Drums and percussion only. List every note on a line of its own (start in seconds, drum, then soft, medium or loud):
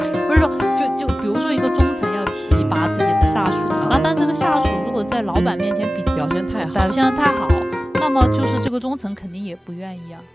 0.01 calabash click soft
0.36 calabash thump medium
0.60 calabash click medium
1.08 calabash thump medium
1.19 calabash click soft
1.67 calabash click soft
1.79 calabash thump medium
2.27 calabash click medium
2.51 calabash thump medium
2.86 calabash click soft
3.22 calabash thump medium
3.46 calabash click medium
3.93 calabash thump medium
4.05 calabash click soft
4.53 calabash click soft
4.65 calabash thump medium
5.12 calabash click medium
5.35 calabash thump medium
5.71 calabash click soft
6.07 calabash thump medium
6.31 calabash click medium
6.79 calabash thump medium
6.90 calabash click soft
7.37 calabash click soft
7.50 calabash thump medium
7.97 calabash click medium
8.21 calabash thump medium
8.34 calabash click soft
8.57 calabash click soft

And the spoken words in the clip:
不是说就就比如说一个中层要提嗯拔自己的下属，啊那、但这个下属如果在老板面前比表现太好，表现的太好，那么就是这个中层肯定也不愿意啊。